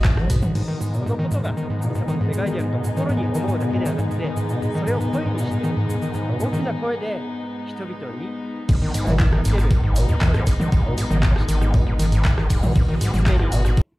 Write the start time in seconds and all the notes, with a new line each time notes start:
Already playing: G#1 G#3 B3 F#4
0.04 G#2, kick, snare, clap, tambourine, shaker
0.17 F#3, cross-stick, snare
0.30 G#2 B2, kick, open hi-hat, tambourine, shaker
0.42 mid tom, shaker
0.55 G#2 G#3 B3 D#4, crash, shaker
0.67 D#3 G#4
0.81 G#2, shaker
0.94 B2, shaker
1.06 G#2, shaker
1.19 D#3
1.24 G#5
1.30 G#2 D#5, shaker
1.44 G#2, shaker
1.57 D#3, shaker
1.70 G#2
1.82 B2, shaker
1.95 G#2, shaker
2.08 D#3, shaker
2.21 G#2
2.33 G#2, shaker
2.46 D#3, shaker
2.59 G#2, shaker
2.72 B2
2.84 G#2, shaker
2.97 D#3, shaker
3.09 G#2, shaker
3.22 G#2
3.35 D#3, shaker
3.48 G#2, shaker
3.60 B2, shaker
3.73 G#2
3.86 D#3, shaker
3.99 G#2, shaker
4.11 G#2, shaker
4.24 D#3
4.37 G#2, shaker
4.49 B2, shaker
4.62 G#2, shaker
4.75 D#3
4.87 G#2, shaker
5.01 G#2, shaker
5.13 D#3, shaker
5.26 G#2
5.38 B2, shaker
5.51 G#2, shaker
5.64 D#3, shaker
5.77 G#2
5.89 G#2, shaker
6.02 D#3, shaker
6.14 G#2, shaker
6.28 B2
6.40 G#2, shaker
6.53 D#3, shaker
8.69 G#1 G#2 G#3 B3 D#4, kick, tambourine, crash, shaker
8.82 D#3
8.94 G#2, open hi-hat, tambourine, shaker
9.07 G#1 B2, snare, mid tom, shaker
9.19 G#2, kick, snare, clap, tambourine, shaker
9.33 D#3, cross-stick
9.45 G#1 G#2, open hi-hat, tambourine, shaker
9.58 G#2, cross-stick, snare, shaker
9.70 D#3, kick, tambourine, shaker
9.84 G#2
9.96 B2, snare, open hi-hat, tambourine, shaker
10.09 D#2 G#2, shaker
10.21 D#3, kick, snare, clap, tambourine, shaker
10.34 G#2, cross-stick, closed hi-hat
10.46 G#1 G#2, kick, open hi-hat, tambourine, shaker
10.60 D#3, mid tom, shaker
10.72 G#1 G#2, kick, tambourine, shaker
10.85 B2
10.97 G#2, open hi-hat, tambourine, shaker
11.11 G#1 D#3, mid tom, shaker
11.23 G#2, kick, snare, clap, tambourine, shaker
11.36 G#2, cross-stick
11.48 G#1 D#3, open hi-hat, tambourine, shaker
11.61 G#2, cross-stick, shaker
11.74 B2, kick, tambourine, shaker
11.87 G#2
11.99 G#1 D#3, open hi-hat, tambourine, shaker
12.12 G#2, open hi-hat, shaker
12.25 G#2, kick, snare, clap, tambourine, shaker
12.38 D#3, cross-stick, snare
12.50 D#1 G#2, kick, open hi-hat, shaker
12.63 B1 B2, mid tom, shaker
12.76 G#1 G#2 F#4, kick, tambourine, shaker
12.88 D#3
13.01 G#2, open hi-hat, tambourine, shaker
13.14 G#1 G#2, snare, mid tom, shaker
13.26 D#3, kick, snare, clap, tambourine, shaker
13.39 G#2, cross-stick
13.52 G#1 B2, open hi-hat, tambourine, shaker
13.65 G#2, cross-stick, snare, shaker
13.77 D#3, kick, tambourine, shaker